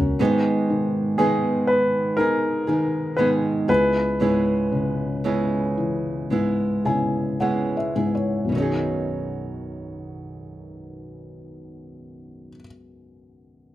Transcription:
Already playing: C#2 F#3 C#4 F#4 A#4
0.19 G#2 D#3 G#3 B3 D#4 G#4
0.70 D#3
1.18 G#2 D#3 G#3 B3 D#4 G#4
1.67 B4
2.17 G#3 B3 D#4 G#4 A#4
2.67 D#3 G#3 B3 D#4 G#4
3.17 G#2 D#3 G#3 B3 D#4 G#4 B4
3.68 C#2 B3 E4 G#4 B4
4.20 G#2 C#3 G#3 B3 E4 G#4
4.72 C#3
5.24 C#3 G#3 B3 E4 G#4
5.78 E3
6.30 G#2 G#3 B3 E4 G#4
6.85 C#3 B3 E4 G#4 G#5
7.40 C#3 G#3 B3 E4 G#4 F#5
7.77 E5
7.95 G#2 B3 E4 G#4
8.15 C#5
8.45 B1 F#2
8.49 B2 D#3
8.54 F#3 B3 C#4
8.60 D#4 G#4

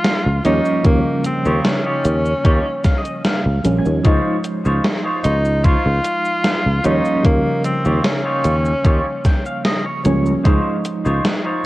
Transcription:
Already playing: F3 G#3 D#4 F4
0.04 snare, closed hi-hat, cabasa
0.26 C#2
0.44 D#2 F3 G3 A#3 C#4 D#4 F4 G4 C#5, closed hi-hat, cabasa
0.65 cabasa
0.83 D#2 C#3 F3 G3 A#3, kick, closed hi-hat, cabasa
1.25 C4, closed hi-hat, cabasa
1.45 D#2 D#4 F4 G4 C#5, cabasa
1.65 C#4, snare, closed hi-hat, cabasa
1.85 D#4 F4 G4 C#5
2.05 D#2, closed hi-hat, cabasa
2.25 cabasa
2.44 D#2 D#4 F4 G4 C#5, kick, closed hi-hat, cabasa
2.84 F5, muted clean electric guitar stroke, kick, snare, closed hi-hat, cabasa
2.98 D#5
3.05 closed hi-hat, cabasa
3.25 F5, snare, closed hi-hat, cabasa
3.46 C#2
3.64 A#1 F3 G3 A#3 C#4, closed hi-hat, cabasa
3.78 G#5
3.85 D#2, cabasa
4.03 C#2 F3 G#3 D#4 F4 C5 C#5, kick, closed hi-hat, cabasa
4.44 closed hi-hat, cabasa
4.65 C#2 D#4 F4 C5 C#5, cabasa
4.85 snare, closed hi-hat, cabasa
5.05 D#4 F4 C5 C#5
5.24 C#2 D#4, closed hi-hat, cabasa
5.45 cabasa
5.64 D#4 F4 C5 C#5, kick, closed hi-hat, cabasa
5.86 C#2
6.04 muted clean electric guitar stroke, closed hi-hat, cabasa
6.25 cabasa
6.44 snare, closed hi-hat, cabasa
6.66 C#2
6.84 D#2 F3 G3 A#3 C#4 D#4 F4 G4 C#5, closed hi-hat, cabasa
7.05 cabasa
7.23 D#2 C#3 F3 G3 A#3, kick, closed hi-hat, cabasa
7.64 C4, closed hi-hat, cabasa
7.85 D#2 D#4 F4 G4 C#5, cabasa
8.04 C#4, snare, closed hi-hat, cabasa
8.25 D#4 F4 G4 C#5
8.44 D#2, closed hi-hat, cabasa
8.65 cabasa
8.84 D#2 D#4 F4 G4 C#5, kick, closed hi-hat, cabasa
9.25 G5, muted clean electric guitar stroke, kick, snare, closed hi-hat, cabasa
9.46 F5, cabasa
9.65 D#5, snare, closed hi-hat, cabasa
9.86 C#5
10.04 C#2 F3 G3 A#3 C#4 C#5, closed hi-hat, cabasa
10.26 cabasa
10.44 C#2 F3 G#3 D#4 F4 C5 C#5, kick, closed hi-hat, cabasa
10.85 closed hi-hat, cabasa
11.05 C#2 D#4 F4 C5 C#5, cabasa
11.25 snare, closed hi-hat, cabasa
11.45 D#4 F4 C5 C#5

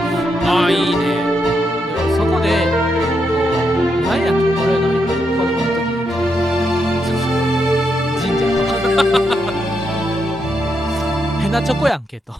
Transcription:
Already playing: A#2 F3 A#3 D4 F4 A#4 D5 F5
0.15 A#3 E4
0.41 A#1 F4 D5 F5 A#5
0.66 G4 A#4
0.92 A#1 A4 D5 F5 A#5
1.18 A#4
1.44 A#1 F4 D5 F5 A#5
1.70 A#3
1.95 E1 E2 E4 G4 D5 E5 A#5
2.21 A#3 A4
2.47 E1 C5 D5 E5 A#5
2.73 A#4
2.99 E1 C4 A4 D5 E5 A#5
3.24 A#4
3.51 E1 E4 D5 E5 A#5
3.77 A#3 F4
4.04 E1 E3 A#3 G4 D5 E5 A#5
4.29 A#3
4.56 E1 D5 E5 A#5
4.81 A#4
5.07 E1 C4 A#4 D5 E5 A#5
5.32 A#4
5.57 E1 A#3 E4 D5 E5 A#5
5.82 A#3
6.08 F1 F2 A3 F4 D5 A5
6.34 A3
6.60 D5
6.87 A4
7.12 C4 A4 D5 A5
7.39 A4
7.66 D4
7.93 A3
8.19 A#1 A#2 A#3 G4 D5 F5
8.46 A#3
8.73 G3 D5
9.00 A#4
9.27 A1 A2 F4 C#5 G5 A5
9.55 G3 D4
9.82 E4 A4
10.12 G4
10.39 D2 D3 A3 E4 D5 F5 A5
10.70 D4
10.98 F4
11.26 D5
11.54 F3 D4 D5 F5 A5
11.82 D5

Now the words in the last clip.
ああいいね。で俺そこでこうななんやと俺のい子供の時に言ってた。神社は。へなチョコやんけと。